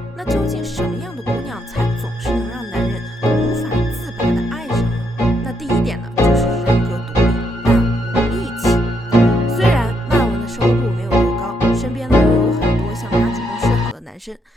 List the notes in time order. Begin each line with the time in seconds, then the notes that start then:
Already playing: C#5 F6 G#6 A#6
0.26 A#1 A#2 F3 G#3 C#4 D#4 F4 G#4 C#5 G#6
0.77 A#1 A#2 F4 G#4 C#5
1.26 A#1 A#2 A#3 F4 G#4 C#5 A6
1.75 A#1 A#2 F4 G#4 C#5
2.25 A#1 A#2 A#3 F4 G#4 C#5
2.74 A#1 A#2 F4 G#4 C#5
3.23 A#1 A#2 F3 G#3 C#4 D#4 F4 G#4 C#5 D#6
3.71 A#1 A#2 F4 G#4 C#5
4.20 A#1 A#2 A#3 F4 G#4 C#5
4.70 A#1 A#2 F4 G#4 C#5
5.19 A#1 A#2 A#3 F4 G#4 C#5
5.68 A#1 A#2 F4 G#4 C#5
6.17 A#1 A#2 F3 G#3 C#4 F4 G#4 C#5 F6 F#6
6.67 A#1 A#2 F4 G#4 C#5
7.16 A#1 A#2 A#3 F4 G#4 C#5
7.65 A#1 A#2 F4 G#4 C#5
8.14 A#1 A#2 A#3 F4 G#4 C#5
8.63 A#1 A#2 F4 G#4 C#5
9.11 A#1 A#2 F3 G#3 C#4 F4 G#4 C#5
9.61 A#1 A#2 F4 G#4 C#5
10.11 A#1 A#2 A#3 F4 G#4 C#5
10.61 A#1 A#2 F4 G#4 C#5
11.11 A#1 A#2 A#3 F4 G#4 C#5 C6
11.61 A#1 A#2 F4 G#4 C#5
12.11 A#1 A#2 F3 G#3 C#4 D#4 F4 G#4 C#5 G#5 A#5 B5, riser
12.61 A#1 A#2 F4 G#4 C#5
13.11 A#1 A#2 A#3 F4 G#4 C#5
13.62 A#1 A#2 F4 G#4 C#5